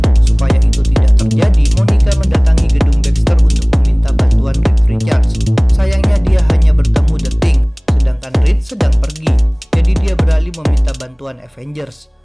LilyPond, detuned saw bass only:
\new Staff \with { instrumentName = "Detuned saw bass" } { \clef bass \time 4/4 \key a \minor \tempo 4 = 130 r16 a,,16 a,,16 a,,16 r16 a,16 a,,16 a,,16 r16 a,,16 a,16 a,16 r16 a,,16 a,,16 a,16 | r16 c,16 c,16 c,16 r16 a,,16 a,,16 a,,16 r16 a,,16 a,,16 a,,16 r16 a,,16 a,,16 a,,16 | r16 a,,16 a,,16 a,,16 r16 a,16 a,,16 a,,16 r16 a,,16 a,16 a,16 r16 a,,16 a,,16 a,16 | r16 c,16 c,16 c,16 r16 a,,16 a,,16 a,,16 r16 a,,16 a,,16 a,,16 r16 a,,16 a,,16 a,,16 |
r1 | r1 | }